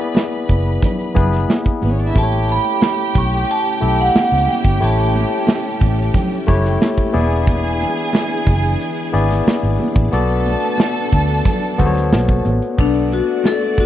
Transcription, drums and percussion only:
0.15 snare, high conga
0.32 closed hi-hat
0.49 kick, closed hi-hat, muted conga
0.66 closed hi-hat
0.82 kick, closed hi-hat, low conga
0.99 closed hi-hat
1.14 kick, closed hi-hat, low conga
1.33 snare, closed hi-hat
1.49 snare, high conga
1.66 kick, closed hi-hat
1.82 closed hi-hat, high conga
1.99 closed hi-hat
2.15 kick, closed hi-hat, muted conga
2.32 closed hi-hat
2.49 closed hi-hat, muted conga
2.65 closed hi-hat
2.82 snare, high conga
2.98 closed hi-hat
3.15 kick, closed hi-hat, muted conga
3.32 closed hi-hat
3.49 closed hi-hat
3.65 closed hi-hat
3.83 closed hi-hat
3.98 closed hi-hat
4.15 snare, high conga
4.32 closed hi-hat
4.48 closed hi-hat, high conga
4.64 kick, closed hi-hat
4.82 closed hi-hat, muted conga
4.99 closed hi-hat
5.15 closed hi-hat, muted conga
5.31 closed hi-hat
5.47 snare, high conga
5.64 closed hi-hat
5.81 kick, closed hi-hat, muted conga
5.98 closed hi-hat
6.14 kick, closed hi-hat, low conga
6.31 closed hi-hat
6.47 kick, closed hi-hat, low conga
6.64 snare, closed hi-hat
6.81 snare, high conga
6.98 kick, closed hi-hat
7.14 open hi-hat, high conga
7.31 closed hi-hat
7.47 kick, closed hi-hat, muted conga
7.65 closed hi-hat
7.81 closed hi-hat, muted conga
7.97 closed hi-hat
8.13 snare, high conga
8.30 closed hi-hat
8.46 kick, closed hi-hat, muted conga
8.64 closed hi-hat
8.81 closed hi-hat
8.96 closed hi-hat
9.15 closed hi-hat
9.30 snare, closed hi-hat
9.47 snare, high conga
9.64 closed hi-hat
9.79 open hi-hat, high conga
9.96 kick, closed hi-hat
10.13 closed hi-hat, muted conga
10.30 closed hi-hat
10.46 closed hi-hat, muted conga
10.62 closed hi-hat
10.78 snare, high conga
10.96 closed hi-hat
11.12 kick, closed hi-hat, muted conga
11.29 closed hi-hat
11.45 kick, closed hi-hat, low conga
11.62 closed hi-hat
11.78 kick, closed hi-hat, low conga
11.95 snare, closed hi-hat
12.13 snare, high conga
12.29 kick, closed hi-hat
12.45 closed hi-hat, high conga
12.62 closed hi-hat
12.79 kick, crash, muted conga
12.96 closed hi-hat
13.12 closed hi-hat, muted conga
13.28 closed hi-hat
13.44 snare, high conga
13.61 closed hi-hat
13.77 kick, closed hi-hat, muted conga

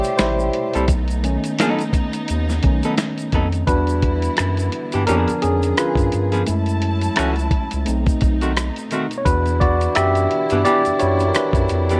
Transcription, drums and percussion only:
0.04 closed hi-hat, shaker
0.19 finger snap, snare, closed hi-hat, shaker
0.40 shaker
0.53 closed hi-hat
0.74 closed hi-hat, shaker
0.88 kick, closed hi-hat, shaker
1.08 closed hi-hat, shaker
1.24 closed hi-hat, shaker
1.44 closed hi-hat, shaker
1.59 finger snap, snare, closed hi-hat, shaker
1.79 closed hi-hat, shaker
1.93 kick, closed hi-hat, shaker
2.13 closed hi-hat, shaker
2.28 closed hi-hat, shaker
2.50 snare, shaker
2.63 kick, closed hi-hat
2.83 closed hi-hat, shaker
2.98 finger snap, snare, closed hi-hat, shaker
3.18 closed hi-hat, shaker
3.32 kick, closed hi-hat
3.52 closed hi-hat, shaker
3.67 kick, closed hi-hat, shaker
3.87 closed hi-hat, shaker
4.02 kick, closed hi-hat
4.22 closed hi-hat, shaker
4.37 finger snap, cross-stick, closed hi-hat, shaker
4.57 closed hi-hat, shaker
4.72 closed hi-hat
4.92 closed hi-hat, shaker
5.07 closed hi-hat, shaker
5.28 closed hi-hat, shaker
5.42 closed hi-hat, shaker
5.63 closed hi-hat, shaker
5.77 finger snap, cross-stick, closed hi-hat, shaker
5.96 kick, closed hi-hat, shaker
6.12 closed hi-hat, shaker
6.32 closed hi-hat, shaker
6.47 closed hi-hat, shaker
6.66 closed hi-hat, shaker
6.82 closed hi-hat
7.01 closed hi-hat, shaker
7.16 finger snap, cross-stick, closed hi-hat, shaker
7.36 closed hi-hat, shaker
7.51 kick, closed hi-hat
7.71 closed hi-hat, shaker
7.86 closed hi-hat, shaker
8.06 kick, closed hi-hat, shaker
8.21 kick, closed hi-hat, shaker
8.41 closed hi-hat, shaker
8.57 finger snap, cross-stick, closed hi-hat, shaker
8.76 closed hi-hat, shaker
8.91 closed hi-hat, shaker
9.11 closed hi-hat, shaker
9.26 kick, closed hi-hat, shaker
9.46 closed hi-hat, shaker
9.61 kick, closed hi-hat
9.81 closed hi-hat, shaker
9.95 finger snap, cross-stick, closed hi-hat, shaker
10.15 closed hi-hat, shaker
10.31 closed hi-hat
10.50 closed hi-hat, shaker
10.65 closed hi-hat, shaker
10.85 closed hi-hat, shaker
11.00 closed hi-hat, shaker
11.20 closed hi-hat, shaker
11.35 finger snap, cross-stick, closed hi-hat, shaker
11.53 kick, closed hi-hat, shaker
11.69 closed hi-hat, shaker
11.89 closed hi-hat, shaker

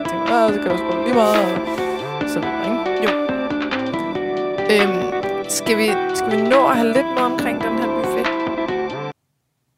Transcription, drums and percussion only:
0.05 kick, closed hi-hat
0.26 clap, open hi-hat
0.48 kick, closed hi-hat
0.70 kick, closed hi-hat
0.91 closed hi-hat
1.13 kick, closed hi-hat
1.20 closed hi-hat
1.27 closed hi-hat
1.35 clap, closed hi-hat
1.42 closed hi-hat
1.49 closed hi-hat
1.56 kick
1.78 kick, closed hi-hat
1.99 closed hi-hat
2.21 kick, closed hi-hat
2.43 kick, closed hi-hat
2.64 closed hi-hat
2.86 closed hi-hat
2.96 closed hi-hat
3.07 clap, closed hi-hat
3.29 kick
3.50 kick, closed hi-hat
3.61 clap
3.72 clap, closed hi-hat, open hi-hat
3.79 closed hi-hat
3.86 closed hi-hat
3.94 kick, closed hi-hat
4.15 kick, closed hi-hat
4.37 closed hi-hat
4.58 kick, closed hi-hat
4.66 closed hi-hat
4.73 closed hi-hat
4.80 clap, closed hi-hat
4.87 closed hi-hat
4.94 closed hi-hat
5.01 kick
5.23 kick, closed hi-hat
5.44 closed hi-hat
5.66 kick, closed hi-hat
5.88 closed hi-hat
6.09 closed hi-hat
6.31 closed hi-hat
6.38 closed hi-hat
6.45 closed hi-hat
6.53 clap, closed hi-hat
6.60 closed hi-hat
6.67 closed hi-hat
6.74 kick
6.96 kick, closed hi-hat
7.17 clap, open hi-hat
7.39 kick, closed hi-hat
7.61 kick, closed hi-hat
7.82 closed hi-hat
8.04 kick, closed hi-hat
8.11 closed hi-hat
8.18 closed hi-hat
8.25 clap, closed hi-hat
8.33 closed hi-hat
8.40 closed hi-hat
8.47 kick
8.68 kick, closed hi-hat
8.90 closed hi-hat

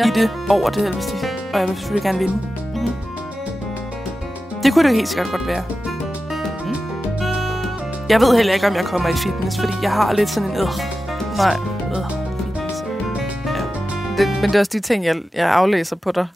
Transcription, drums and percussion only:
0.03 high bongo, high conga, maracas
0.18 high bongo, high conga, maracas
0.33 high bongo, high conga
0.47 high bongo, high conga, maracas
0.63 high bongo, high conga, maracas
0.78 high bongo, high conga, maracas
0.92 low bongo, high conga, maracas
1.08 low bongo, maracas
1.22 low bongo, low conga, maracas
1.37 high bongo, high conga, maracas
1.52 high bongo, high conga
1.67 high bongo, high conga, maracas
1.82 high bongo, high conga, maracas
1.97 high bongo, high conga, maracas
2.12 high conga, maracas
2.27 high bongo, low bongo, high conga, maracas
2.42 high bongo, high conga, maracas
2.56 high bongo, high conga, maracas
2.72 high bongo, high conga
2.87 high bongo, high conga, maracas
3.02 high bongo, high conga, maracas
3.17 high bongo, high conga, maracas
3.31 high conga, maracas
3.46 high bongo, low bongo, high conga, maracas
3.61 high bongo, high conga, maracas
3.76 high bongo, high conga, maracas
3.91 high bongo, high conga, maracas
4.06 high bongo, high conga, maracas
4.21 high bongo, high conga, maracas
4.35 high bongo, high conga, maracas
4.50 high conga, maracas
4.65 high bongo, low bongo, high conga, maracas
4.80 high bongo, high conga, maracas
4.95 high bongo, high conga, maracas
5.11 high bongo, high conga
5.25 high conga, maracas
5.40 high bongo, high conga, maracas
5.55 low bongo, high conga, maracas
5.69 low bongo, high conga, maracas
5.84 low bongo, high conga, maracas
6.00 low bongo, low conga, maracas
6.14 high bongo, high conga, maracas
6.29 high bongo, high conga, maracas
6.44 high bongo, high conga, maracas
6.58 high conga, maracas
6.73 high bongo, high conga, low conga, maracas
6.89 high bongo, high conga, maracas
7.03 high bongo, low bongo, high conga, maracas
7.18 high bongo, high conga, maracas
7.33 high bongo, maracas
7.48 high bongo, high conga, maracas
7.63 high bongo, high conga, maracas
7.78 high bongo, high conga, maracas
7.93 high bongo, high conga, maracas
8.07 high bongo, high conga, maracas
8.22 high bongo, low bongo, high conga, maracas
8.37 high conga, maracas
8.52 high bongo, high conga, maracas
8.67 high bongo, high conga, maracas
8.82 high bongo, high conga, maracas
8.97 high conga, maracas
9.12 high bongo, high conga, low conga, maracas
9.27 high bongo, high conga, low conga, maracas
9.42 high bongo, low bongo, high conga, maracas
9.57 high bongo, high conga, maracas
9.71 high bongo, high conga, maracas
9.86 high bongo, high conga, maracas
10.02 high bongo, high conga, maracas
10.17 high bongo, high conga, maracas
10.32 high bongo, high conga, maracas
10.46 high bongo, high conga, maracas
10.61 high bongo, low bongo, high conga, maracas
10.76 high conga, maracas
10.91 high bongo, high conga, maracas
11.05 high bongo, high conga, maracas
11.20 high bongo, high conga, maracas
11.35 high conga, maracas
11.50 high bongo, high conga, low conga, maracas
11.65 high bongo, high conga, low conga, maracas
11.80 high bongo, low bongo, high conga, maracas
11.94 high bongo, high conga, maracas
12.09 high bongo, high conga, maracas
12.25 high bongo, high conga, maracas
12.39 high bongo, high conga, maracas
12.55 high bongo, high conga, maracas
12.69 high bongo, high conga, maracas
12.85 high bongo, high conga, maracas
13.00 high bongo, low bongo, high conga, maracas
13.15 high conga, maracas
13.29 high bongo, high conga, maracas
13.44 high bongo, high conga, maracas
13.59 high bongo, high conga, maracas
13.74 high conga, maracas
13.89 high bongo, high conga, low conga, maracas
14.04 high bongo, high conga, low conga, maracas
14.19 high bongo, low bongo, high conga, maracas
14.34 high bongo, high conga, maracas
14.48 high bongo, high conga, maracas

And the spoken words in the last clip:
ja. i det over det, det, og jeg vil selvfølgelig gerne vinde. Mm-hmm. Det kunne det helt sikkert godt være. Mm. Jeg ved heller ikke, om jeg kommer i fitness, fordi jeg har lidt sådan en, øh, Nej. øh fitness. Og... Det, men det er også de ting, jeg, jeg aflæser på dig.